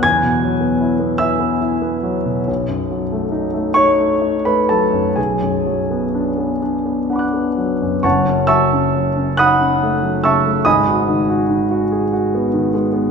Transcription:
<<
  \new Staff \with { instrumentName = "Grand piano" } { \time 6/8 \key fis \dorian \tempo 4. = 47 <gis'' gis'''>4. <e'' e'''>8 r4 | r4. <cis'' cis'''>8. <b' b''>16 <a' a''>8 | <gis' gis''>4. r8 <fis'' b'' d''' fis'''>4 | <cis'' fis'' a'' cis'''>8 <e'' a'' cis''' e'''>4 <fis'' b'' dis''' fis'''>4 <e'' a'' cis''' e'''>8 |
<dis'' gis'' b'' dis'''>2~ <dis'' gis'' b'' dis'''>8 r8 | }
  \new Staff \with { instrumentName = "Grand piano" } { \time 6/8 \key fis \dorian e,16 b,16 fis16 b16 e'16 b16 e'16 b16 e'16 b16 fis16 b,16 | b,,16 fis,16 fis16 a16 dis'16 a16 dis'16 a16 dis'16 a16 fis16 fis,16 | b,,16 fis,16 fis16 b16 d'16 b16 d'16 b16 d'16 b16 fis16 fis,16 | <fis,, fis,>16 cis'16 fis16 cis'16 fis16 cis'16 dis'16 cis'16 a16 fis16 cis16 a16 |
<gis,, gis,>16 fis'16 dis16 fis'16 dis16 fis'16 gis'16 fis'16 b16 dis16 gis16 b16 | }
>>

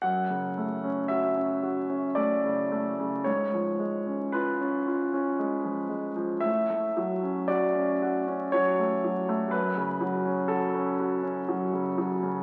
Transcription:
<<
  \new Staff \with { instrumentName = "Grand piano" } { \time 3/4 \key fis \minor \tempo 4 = 57 fis''4 e''4 d''4 | cis''4 b'4. r8 | e''4 d''4 cis''4 | b'4 a'4. r8 | }
  \new Staff \with { instrumentName = "Grand piano" } { \time 3/4 \key fis \minor fis,16 cis16 a16 cis'16 fis'16 cis'16 fis'16 cis'16 a16 cis16 a16 cis16 | gis,16 eis16 gis16 cis'16 eis'16 cis'16 eis'16 cis'16 gis16 eis16 gis16 eis16 | a,16 a16 fis16 cis'16 fis'16 cis'16 fis'16 cis'16 fis16 a16 fis16 a16 | fis,16 cis16 fis16 cis'16 fis'16 cis'16 fis'16 cis'16 fis16 cis16 fis16 cis16 | }
>>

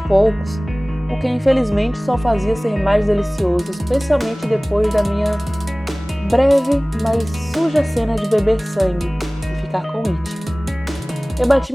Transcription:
<<
  \new Staff \with { instrumentName = "Clean electric guitar" } { \clef bass \time 4/4 \key cis \minor \tempo 4 = 144 dis8 gis8 dis8 b8 dis8 dis'4 dis''8 | dis8 gis8 dis8 b8 dis8 dis'4 dis''8 | e8 gis8 e8 cis'8 e8 dis'4 e'8 | e8 gis8 e8 cis'8 e8 dis'4 e'8 |
dis8 gis8 dis8 b8 dis8 dis'4 dis''8 | dis8 gis8 dis8 b8 dis8 dis'4 dis''8 | e8 gis8 e8 cis'8 e8 dis'4 e'8 | }
  \new Staff \with { instrumentName = "808-style bass" } { \clef bass \time 4/4 \key cis \minor gis,,8. dis,8. gis,,4~ gis,,16 gis,8~ gis,32 gis,,8~ gis,,32 | gis,,8 r8 gis,,4 r8 gis,,4. | cis,8 r8 cis,4 r8 cis8 b,,4 | cis,4 cis,4. cis,8 cis,8 r8 |
gis,,8 dis,8 dis,4 r8 dis,8 gis,,8 r8 | gis,,8 r8 gis,,8 gis,,4 gis,,8 r4 | cis,8 r8 cis,8 cis,8. cis16 cis8 b,,4 | }
  \new DrumStaff \with { instrumentName = "Drums" } \drummode { \time 4/4 r4 r4 r4 r4 | r4 r4 r4 r4 | \tuplet 3/2 { hh16 r16 r16 hh16 hh16 hh16 hh16 hh16 hh16 hh16 r16 r16 } <hh sn>8 hh8 \tuplet 3/2 { hh16 r16 r16 hh16 hh16 hh16 } | \tuplet 3/2 { hh16 r16 r16 hh16 hh16 hh16 hh16 hh16 hh16 hh16 r16 r16 } <hh sn>8 hh8 \tuplet 3/2 { hh16 r16 r16 <hh hho>16 hh16 hh16 } |
\tuplet 3/2 { hh16 r16 r16 hh16 hh16 hh16 hh16 hh16 hh16 hh16 r16 r16 } <hh sn>8 hh8 \tuplet 3/2 { hh16 r16 r16 hh16 hh16 hh16 } | \tuplet 3/2 { hh16 r16 r16 hh16 hh16 hh16 } hh8 hh8 <hh sn>8 hh8 r4 | hh8 hh32 hh32 hh32 hh32 hh8 hh8 \tuplet 3/2 { <hh sn>16 hh16 hh16 hh16 hh16 hh16 hh16 hh16 hh16 hh16 r16 r16 } | }
>>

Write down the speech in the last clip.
poucos, o que infelizmente só fazia ser mais delicioso, especialmente depois da minha breve, mas suja cena de beber sangue e ficar com It. Eu bati